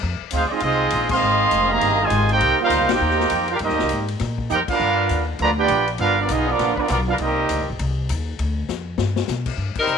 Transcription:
0.03 F2
0.21 muted upright bass stroke
0.31 D2 G#3 C4 F4 C5, hi-hat pedal, ride
0.35 D#4 G#4 F5
0.47 C4 D#4 D5
0.51 G#3 C4 F4 G#4 D#5, muted upright bass stroke
0.60 C2 G#3 C4 D#4 F4 G#4 D#5, ride
0.90 A#1, hi-hat pedal, ride
1.09 D#3 G#3 C4 G#4 D#5 F5 C6, kick, crash
1.22 G#1
1.51 F1, hi-hat pedal, ride
1.71 C3 D#3 A#3 G#4 D#5 F5 A#5
1.81 G1, ride
2.00 C3 D#3 G#3 F4
2.04 C5 D#5 G#5
2.10 G#1, hi-hat pedal, ride
2.29 A#3 D#4 G4 G5, ride
2.33 D#4 A#4 C5
2.40 C2, ride
2.61 G3 A#3 D#4 F4 A#4 C5 F5
2.70 D2, hi-hat pedal, ride
2.80 C2
2.89 A#1 A#3 D#4 G4 A#4 C5 G5, snare, ride
3.00 D#2
3.10 snare
3.20 snare
3.30 F2, hi-hat pedal, ride
3.48 F4, ride
3.53 D4 G4 A#4 F5
3.59 G2 G3 A#3 D#4 G4 A#4, ride
3.63 C4 D#5
3.69 D#2, snare
3.79 C2, snare
3.89 G#2, hi-hat pedal, ride
4.08 ride
4.19 A#2, snare, ride
4.38 kick
4.49 F2 A#3 D#4 G4 A#4 C5 G5, hi-hat pedal
4.68 B3 D4 F4 A#4 B4 F5, muted upright bass stroke, kick, crash
4.80 G2
5.09 D#2, hi-hat pedal, ride
5.39 D2 D3 F3 A#3 B4 D5 A#5, ride
5.43 F4
5.58 B3 D4 F4 G4 B4 D5 G5
5.68 A#1, hi-hat pedal, ride
5.88 ride
5.98 G1 B3 D4 F4 A#4 B4 F5, ride
6.19 F3 B3 D4 F4 A#4 D5
6.29 B1 D#4 F4 G#4 D#5, hi-hat pedal, ride
6.33 B3
6.48 F3 B3 D4 F4 A#4
6.52 B3 D5
6.59 A#1, snare, ride
6.76 F3 B3 D4 B4, muted upright bass stroke, kick
6.80 B3 F4 A#4 D5
6.88 B1 F3 B3 D4 F4 A#4 D5, hi-hat pedal, ride
7.07 B3 D4 F4 A#4 B4 F5
7.18 C2 G3 A#3 C4 D#4, ride
7.22 G4 A#4 D#5
7.49 D2, hi-hat pedal, ride
7.61 C2
7.70 A#1
7.79 C2, ride
8.09 D#2, hi-hat pedal, ride
8.39 D2, ride
8.69 F2, snare, hi-hat pedal
8.98 G2, snare
9.16 snare
9.27 B2, snare, hi-hat pedal
9.46 kick, crash
9.57 G2
9.75 G3 C4, muted upright bass stroke, kick, crash
9.80 D#4 A#4
9.87 C2, hi-hat pedal

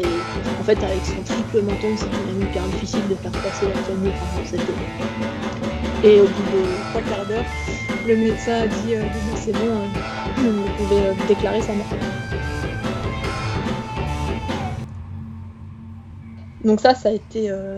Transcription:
0.03 A1 A2, kick, crash
0.35 G1 G2, kick
0.45 snare, open hi-hat
0.55 A1 A2
0.76 D2 D3, kick
0.88 open hi-hat
1.06 A1 A2, kick
1.16 A1 A2
1.27 G1 G2, snare, open hi-hat
1.37 A1 A2
1.57 A1 A2
1.69 A1 A2, kick, open hi-hat
1.99 G1 G2, kick
2.11 snare, open hi-hat
2.19 A1 A2
2.42 D2 D3, kick
2.52 open hi-hat
2.72 A1 A2, kick
2.81 A1 A2
2.91 G1 G2, snare, open hi-hat
3.02 A1 A2
3.22 A1 A2
3.33 A1 A2, kick, crash
3.64 G1 G2, kick
3.74 snare, open hi-hat
3.83 A1 A2
4.05 D2 D3, kick
4.16 open hi-hat
4.36 A1 A2, kick
4.45 A1 A2
4.55 G1 G2, snare, open hi-hat
4.78 A1 A2, kick
4.98 A1 A2, snare
5.20 snare
5.29 G1 G2
5.41 snare
5.50 A1 A2
5.62 snare
5.70 D2 D3
5.82 snare
5.93 snare
6.01 A1 A2, snare
6.11 A1 A2, snare
6.22 G1 G2, snare
6.34 snare
6.43 A1 A2, snare
6.54 snare
6.64 A1 A2, kick, crash
6.94 G1 G2, kick
7.05 snare, open hi-hat
7.09 E5
7.15 A1 A2
7.30 A5
7.36 D2 D3, kick
7.47 open hi-hat
7.52 C6
7.67 A1 A2, kick
7.77 A1 A2
7.87 G1 G2, snare, open hi-hat
7.98 A1 A2
8.12 A5
8.18 A1 A2
8.28 A1 A2, kick, open hi-hat
8.60 G1 G2, kick
8.70 snare, open hi-hat
8.79 A1 A2
9.01 D2 D3, kick
9.12 open hi-hat
9.32 A1 A2, kick
9.42 A1 A2
9.51 G1 G2, snare, open hi-hat
9.56 E5
9.61 A1 A2
9.77 A4
9.83 A1 A2
9.94 A1 A2 E5, kick, crash
10.18 A4
10.25 G1 G2, kick
10.36 E5, snare, open hi-hat
10.45 A1 A2
10.58 A4
10.67 D2 D3, kick
10.77 A4, open hi-hat
10.98 A1 A2, kick
11.07 A1 A2
11.17 G1 G2, snare, open hi-hat
11.39 A1 A2, kick
11.59 A1 A2, kick, open hi-hat
11.91 G1 G2, kick
12.01 G5, snare, open hi-hat
12.09 A1 A2
12.31 D2 D3, kick
12.42 open hi-hat
12.62 A1 A2, kick
12.71 A1 A2
12.82 G1 G2 E5, snare, open hi-hat
13.03 A1 A2 C5, kick
13.24 A1 A2 C5, kick, crash
13.46 A4
13.55 G1 G2, kick
13.65 snare, open hi-hat
13.75 A1 A2
13.96 D2 D3, kick
14.07 open hi-hat
14.28 A1 A2, kick
14.38 A1 A2
14.48 G1 G2, snare, open hi-hat
14.57 A1 A2
14.79 A1 A2

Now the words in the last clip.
Et en fait, avec son triple menton, c'était même hyper difficile de faire passer la canule. Enfin bon, c'était et au bout de trois quarts d'heure, le médecin a dit euh, bon bah c'est bon, euh, vous pouvez euh, déclarer sa mort. Donc ça, ça a été